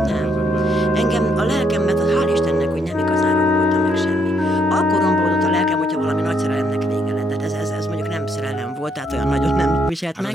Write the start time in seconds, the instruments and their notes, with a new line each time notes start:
0.08 baritone saxophone D#2, clarinet G#3 C5, alto saxophone F#4
1.49 baritone saxophone E2, alto saxophone G#4, clarinet C#5
2.89 baritone saxophone F#2, clarinet D#4 D#5, alto saxophone A4
3.89 clarinet E4
4.38 clarinet D#4 D#5, alto saxophone A4
5.94 baritone saxophone G#2, clarinet C4 D#5, alto saxophone G#4
7.50 clarinet D#5
8.02 clarinet E5
8.53 clarinet F#5
9.04 baritone saxophone C#2, clarinet C#4 E5, alto saxophone G#4